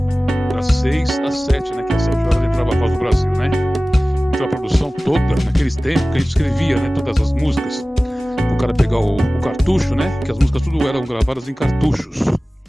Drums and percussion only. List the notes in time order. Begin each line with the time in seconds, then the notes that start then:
0.11 closed hi-hat
0.29 closed hi-hat
0.50 high bongo
0.69 kick, cross-stick, closed hi-hat
0.92 closed hi-hat
1.09 closed hi-hat
1.34 cross-stick
1.49 kick, closed hi-hat, high bongo
1.73 closed hi-hat
1.91 closed hi-hat
2.12 closed hi-hat, high bongo
2.31 kick, cross-stick, closed hi-hat
2.54 closed hi-hat, high bongo
2.71 closed hi-hat, low bongo
2.94 closed hi-hat
3.12 kick, closed hi-hat, high bongo
3.35 closed hi-hat
3.54 closed hi-hat
3.75 closed hi-hat, high bongo
3.93 kick, cross-stick, closed hi-hat
4.17 closed hi-hat
4.34 closed hi-hat
4.57 closed hi-hat
4.74 kick, snare, high bongo
4.98 snare
5.37 snare, high bongo
5.55 kick, snare
5.78 high bongo
5.96 snare, low bongo
6.19 snare
6.36 kick, closed hi-hat, high bongo
6.58 closed hi-hat
6.77 closed hi-hat
6.99 closed hi-hat, high bongo
7.16 kick, cross-stick, closed hi-hat
7.39 closed hi-hat
7.57 closed hi-hat, low bongo
7.80 closed hi-hat
7.96 kick, closed hi-hat, high bongo
8.20 closed hi-hat
8.38 closed hi-hat
8.60 high bongo
8.79 kick, cross-stick, closed hi-hat
9.02 closed hi-hat
9.19 closed hi-hat, low bongo
9.42 closed hi-hat
9.59 kick, closed hi-hat, high bongo
9.83 closed hi-hat
10.01 closed hi-hat
10.22 high bongo
10.41 kick, cross-stick, closed hi-hat
10.63 closed hi-hat
10.80 closed hi-hat, low bongo
11.05 cross-stick
11.21 kick, closed hi-hat, high bongo
11.44 closed hi-hat
11.62 closed hi-hat
11.84 closed hi-hat, high bongo